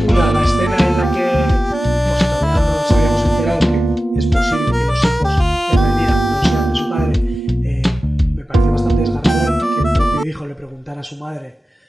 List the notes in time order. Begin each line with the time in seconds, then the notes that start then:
0.08 G1 A#3 B3 F4, kick, closed hi-hat, crash
0.13 D5
0.34 D5
0.43 kick, closed hi-hat
0.67 A4
0.77 D2 A#3 B3 F4, snare, closed hi-hat, tambourine
1.03 G4
1.14 snare, closed hi-hat
1.34 D2
1.49 kick, closed hi-hat
1.70 D4, muted fingered electric bass stroke
1.84 B1, closed hi-hat
2.06 snare
2.20 snare, closed hi-hat, tambourine
2.41 D2 E4
2.55 D4, kick, closed hi-hat
2.90 G1 A#3 B3 F4, kick, closed hi-hat
3.25 kick, closed hi-hat
3.60 D2 A#3 B3 F4, snare, closed hi-hat, tambourine
3.97 closed hi-hat
4.16 D2
4.32 F5, kick, closed hi-hat
4.52 D5, muted fingered electric bass stroke
4.67 B1, closed hi-hat
4.72 A#4
4.90 D5
5.02 A#4, snare, closed hi-hat, tambourine
5.21 D2 G4
5.37 kick, closed hi-hat
5.41 F4
5.72 G1 A#3 B3 F4, kick, closed hi-hat
5.77 G4
6.08 kick, closed hi-hat
6.42 D2 A#3 B3 F4, snare, closed hi-hat, tambourine
6.79 closed hi-hat
6.98 D2
7.14 kick, closed hi-hat
7.34 muted fingered electric bass stroke
7.48 B1, closed hi-hat
7.84 snare, closed hi-hat, tambourine
8.03 D2
8.19 kick, closed hi-hat
8.54 G1 A#3 B3 F4, kick, closed hi-hat
8.90 kick, closed hi-hat
9.24 D2 A#3 B3 F4, snare, closed hi-hat, tambourine
9.29 G5
9.48 E5
9.60 D5, snare, closed hi-hat
9.80 D2
9.84 E5
9.95 kick, closed hi-hat
10.00 D5
10.16 A4, muted fingered electric bass stroke